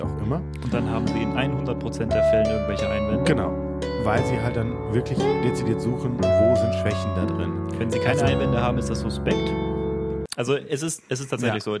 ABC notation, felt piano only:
X:1
M:6/8
L:1/8
Q:3/8=58
K:D
V:1 name="Felt piano" clef=bass
D,,2 [D,F,C] [D,F,C]2 z | D,,3 [D,F,C]3 | A,,,3 [D,F,C]3 | F,,3 [E,F,A,]3 |
C,,3 [E,F,A,]3 |]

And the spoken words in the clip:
auch immer. Und dann haben sie in 100% der Fällen irgendwelche Einwände. Genau. Weil sie halt dann wirklich dezidiert suchen, wo sind Schwächen da drin. Wenn sie keine Also- Einwände haben, ist das suspekt. Also es ist, es ist tatsächlich Ja.